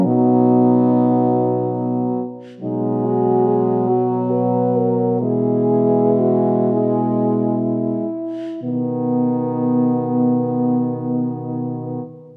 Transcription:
0.05 2.27 B2 soft
0.05 2.23 F#3 soft
0.05 2.23 B3 soft
0.05 2.19 D#4 medium
2.60 8.06 B2 soft
2.60 5.17 F#3 soft
2.60 3.89 G#3 soft
2.60 3.07 D#4 soft
3.05 3.49 F#4 medium
3.47 3.91 G#4 soft
3.87 5.20 F#3 soft
3.87 4.32 F#4 soft
4.31 4.78 B4 soft
4.77 5.22 A#4 medium
5.21 6.70 E3 soft
5.21 8.05 G#3 soft
5.21 6.22 G#4 medium
6.20 6.75 F#4 soft
6.73 7.61 G#3 soft
6.73 8.63 E4 soft
8.63 12.02 B2 soft
8.63 12.01 D#3 soft
8.63 12.02 B3 soft

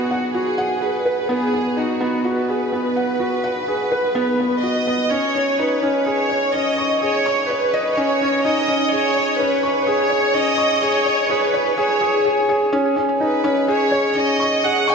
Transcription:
0.00 1.29 B3 medium
0.00 1.77 D#4 medium
0.00 0.35 F#4 medium
0.00 0.82 G#4 medium
0.00 1.05 B4 medium
0.11 0.34 F#5 medium
0.35 0.57 F#4 medium
0.35 0.79 G#4 medium
0.58 0.72 F#5 medium
0.82 1.05 G#4 medium
0.82 1.30 B4 medium
1.05 1.20 B4 medium
1.29 1.52 B3 medium
1.29 1.78 G#4 medium
1.53 1.76 B3 medium
1.77 2.00 D#4 medium
1.77 2.25 F#4 medium
2.01 2.24 B3 medium
2.25 2.48 F#4 medium
2.25 4.63 B4 medium
2.49 2.72 G#4 medium
2.72 2.95 B3 medium
2.96 3.19 F#5 medium
3.20 3.43 F#4 medium
3.44 3.58 F#5 medium
3.68 3.91 G#4 medium
3.92 4.05 B4 medium
4.15 4.38 B3 medium
4.40 4.62 B3 medium
4.63 4.86 F#4 medium
4.63 5.07 D#5 medium
4.87 5.10 B3 medium
5.10 5.33 C#4 medium
5.10 5.58 C#5 loud
5.35 5.58 C#4 medium
5.58 5.81 D#4 medium
5.58 6.06 B4 medium
5.83 6.05 C#4 medium
6.06 6.29 G#4 medium
6.06 6.54 C#5 medium
6.29 6.52 C#5 medium
6.54 6.77 C#4 medium
6.54 7.02 D#5 medium
6.78 7.01 C#6 medium
7.01 7.24 G#4 medium
7.01 7.46 C#5 loud
7.26 7.39 C#6 medium
7.48 7.96 B4 medium
7.48 7.72 C#5 medium
7.74 7.87 D#5 medium
7.95 8.20 C#4 loud
7.95 8.44 C#5 medium
8.21 8.44 C#4 medium
8.44 8.67 D#4 medium
8.44 8.88 D#5 loud
8.68 8.91 C#4 medium
8.91 9.15 G#4 medium
8.91 9.39 C#5 loud
9.16 9.39 C#5 medium
9.38 9.62 C#4 medium
9.38 9.87 B4 medium
9.63 9.85 C#6 medium
9.86 10.10 G#4 medium
9.86 10.34 C#5 medium
10.10 10.33 C#5 medium
10.33 10.57 C#4 medium
10.33 10.82 D#5 loud
10.58 10.80 C#6 medium
10.80 11.05 G#4 medium
10.80 11.29 C#5 loud
11.06 11.28 C#5 medium
11.29 11.53 G#4 medium
11.29 11.77 B4 medium
11.54 11.76 C#5 medium
11.77 12.00 G#4 medium
11.77 12.22 C#5 medium
12.01 12.23 G#4 medium
12.25 12.47 G#4 medium
12.49 12.71 G#4 medium
12.73 12.95 C#4 loud
12.96 13.19 C#4 medium
13.20 13.43 D#4 medium
13.20 13.65 B4 medium
13.44 13.67 C#4 loud
13.68 13.91 G#4 medium
13.68 14.17 C#5 medium
13.91 14.14 C#5 medium
14.15 14.38 C#4 medium
14.15 14.64 D#5 loud
14.40 14.62 C#6 medium
14.64 14.86 G#4 medium
14.64 14.88 F#5 loud
14.88 14.95 G#5 loud
14.88 14.95 C#6 medium

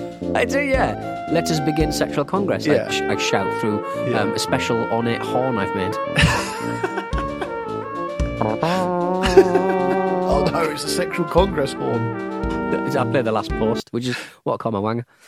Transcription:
0.10 snare soft
0.21 0.50 F2 loud
0.21 0.33 F3 medium
0.21 0.32 D4 medium
0.21 snare soft
0.47 0.59 F3 medium
0.47 0.58 D4 medium
0.47 snare soft
0.74 1.04 A1 medium
0.74 0.86 E3 medium
0.74 0.85 C#4 medium
0.74 0.96 E5 medium
0.74 kick medium
0.94 1.04 G5 medium
1.00 1.13 E3 medium
1.00 1.12 C#4 medium
1.00 1.58 F5 medium
1.00 snare soft
1.15 snare soft
1.27 1.57 E2 medium
1.27 1.38 E3 medium
1.27 1.39 C#4 medium
1.27 snare soft
1.53 1.65 E3 medium
1.53 1.65 C#4 medium
1.53 2.09 G5 medium
1.53 snare soft
1.80 2.10 D2 medium
1.80 1.91 F3 medium
1.80 1.92 D4 medium
1.80 kick loud
1.95 snare soft
2.06 2.17 F3 medium
2.06 2.19 D4 medium
2.06 snare soft
2.32 2.63 A1 medium
2.32 2.43 F3 medium
2.32 2.45 D4 medium
2.32 snare soft
2.60 2.71 F3 medium
2.60 2.72 D4 medium
2.60 snare soft
2.86 3.16 D2 medium
2.86 3.15 G4 loud
2.86 3.17 G4 loud
3.13 3.25 F3 medium
3.13 3.25 D4 medium
3.13 3.30 A4 medium
3.13 3.29 A4 medium
3.28 3.40 A#4 medium
3.28 3.39 A#4 loud
3.39 3.55 A1 medium
3.39 3.69 A#4 loud
3.39 3.70 A#4 medium
3.67 3.80 F3 medium
3.67 3.79 D4 medium
3.67 3.82 A4 medium
3.82 3.97 C#5 medium
3.82 3.96 C#5 medium
3.94 4.23 A#1 medium
3.94 4.22 D5 medium
4.21 4.34 F3 medium
4.21 4.31 D4 medium
4.21 4.36 A#4 medium
4.34 4.50 A4 medium
4.34 4.49 A4 medium
4.48 4.62 F2 loud
4.48 5.00 A#4 medium
4.48 4.99 A#4 loud
4.75 4.86 F3 medium
4.75 4.85 D4 medium
4.99 5.30 A1 medium
4.99 5.24 G4 medium
4.99 5.25 G4 medium
5.25 5.37 C#4 medium
5.25 5.39 A4 medium
5.25 5.40 A4 medium
5.29 5.39 E3 medium
5.40 5.50 A#4 medium
5.40 5.54 A#4 medium
5.51 5.68 F1 medium
5.51 5.79 A#4 loud
5.56 5.85 A#4 medium
5.78 5.90 C#4 medium
5.78 5.93 A4 medium
5.83 5.94 E3 medium
5.83 5.97 A4 medium
5.92 6.06 C#5 medium
5.96 6.10 C#5 medium
6.05 6.35 E1 medium
6.05 6.32 D5 loud
6.05 6.34 D5 medium
6.32 6.46 G3 medium
6.32 6.43 E4 medium
6.32 6.40 A#4 medium
6.32 6.41 A#4 medium
6.46 6.58 A4 medium
6.46 6.62 A4 medium
6.57 6.74 A#1 loud
6.57 7.13 A#4 medium
6.61 7.15 A#4 medium
6.87 6.99 G3 medium
6.87 6.97 E4 medium
7.11 7.42 D2 medium
7.11 7.28 C#5 medium
7.11 7.31 C#5 medium
7.11 kick loud
7.27 7.48 D5 medium
7.27 snare soft
7.32 7.53 D5 medium
7.40 7.53 F3 medium
7.40 7.51 D4 medium
7.40 snare soft
7.47 7.65 A#4 medium
7.51 7.71 A#4 medium
7.64 7.81 A1 medium
7.64 7.84 A4 medium
7.64 snare soft
7.69 7.88 A4 medium
7.83 8.09 C#5 medium
7.83 8.10 C#5 medium
7.92 8.05 F3 medium
7.92 8.02 D4 medium
7.92 snare soft
8.08 8.87 D5 loud
8.08 8.87 D5 medium
8.08 snare soft
8.19 8.48 A#1 medium
8.19 kick loud
8.36 snare soft
8.46 8.59 F3 medium
8.46 8.57 D4 medium
8.46 snare soft
8.72 8.87 G#1 medium
8.72 snare soft
9.00 9.11 F3 medium
9.00 9.10 D4 medium
9.00 snare soft
9.13 snare soft
9.24 9.55 A1 medium
9.24 10.27 G4 medium
9.24 10.28 G4 medium
9.24 kick medium
9.41 snare soft
9.53 9.64 E3 medium
9.53 9.64 C#4 medium
9.53 snare soft
9.78 9.93 C#2 medium
9.78 snare soft
10.06 10.16 E3 medium
10.06 10.16 C#4 medium
10.06 snare soft
10.21 snare soft
10.31 10.60 D2 medium
10.31 10.49 D5 medium
10.31 10.49 D5 loud
10.31 kick medium
10.46 snare soft
10.51 10.69 A#4 medium
10.51 10.71 A#4 medium
10.58 10.69 F3 medium
10.58 10.69 D4 medium
10.58 snare soft
10.67 10.87 A4 medium
10.84 10.99 D2 medium
10.84 11.10 G4 medium
10.84 11.12 G4 medium
10.84 snare soft
11.10 11.22 F3 medium
11.10 11.21 D4 medium
11.10 11.35 F4 medium
11.10 11.37 F4 medium
11.10 snare soft
11.26 snare soft
11.37 11.67 E2 medium
11.37 13.46 G3 medium
11.37 13.46 E4 medium
11.37 11.50 G4 medium
11.37 kick loud
11.51 11.64 A4 medium
11.63 11.78 G4 medium
11.76 11.90 A4 medium
11.88 12.05 A#2 medium
11.88 12.15 A#4 loud
11.92 snare soft
12.13 12.30 G4 medium
12.18 snare soft
12.29 12.40 A4 medium
12.29 snare soft
12.40 12.73 E2 medium
12.40 13.18 A#4 medium
12.40 kick medium
12.70 snare soft
12.96 13.11 A#2 medium
12.96 snare soft
13.24 snare soft
13.38 snare soft
13.50 13.79 D2 medium
13.50 13.80 A3 medium
13.50 13.80 F4 medium
13.50 13.63 G4 medium
13.50 kick medium
13.64 13.75 A4 medium
13.74 13.80 G4 medium
13.74 snare soft

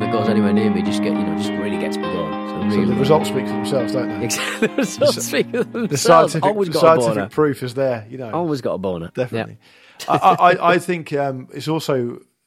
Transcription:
0.00 0.27 A#2 medium
0.00 0.33 C#4 medium
0.00 0.33 F4 medium
0.00 0.33 C#5 medium
0.27 2.61 G#3 medium
0.56 1.14 G4 soft
0.86 1.43 D#4 soft
1.15 1.73 G4 soft
1.45 3.20 D#4 soft
1.74 2.31 G4 medium
2.03 4.37 C5 medium
2.32 2.90 G4 medium
2.62 5.01 G#3 medium
2.91 3.49 G4 soft
3.21 3.78 D#4 medium
3.50 4.08 G4 soft
3.80 5.03 D#4 medium
4.09 4.68 G4 medium
4.39 5.03 C5 medium
4.68 4.83 F4 soft
4.83 5.03 G4 soft
4.98 7.32 A#2 medium
5.27 5.84 C#4 soft
5.56 6.15 G#3 medium
5.86 6.43 C#4 soft
6.15 7.91 G#3 medium
6.44 7.02 C#4 soft
6.74 7.39 F4 medium
7.03 7.38 C#4 soft
7.32 10.24 G#2 medium
7.62 8.21 C4 soft
7.92 8.50 G3 soft
8.21 8.80 C4 soft
8.50 10.24 G3 soft
8.80 9.38 C4 soft
9.09 10.24 D#4 medium
9.39 10.24 C4 soft

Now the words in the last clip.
that goes anywhere near me, just get you know, just really gets me going. So really so the results speak for themselves, don't they? exactly. The results speak for The themselves. scientific, Always the got a boner. scientific proof is there. You know, Always got a boner. definitely. I, I, I think um, it's also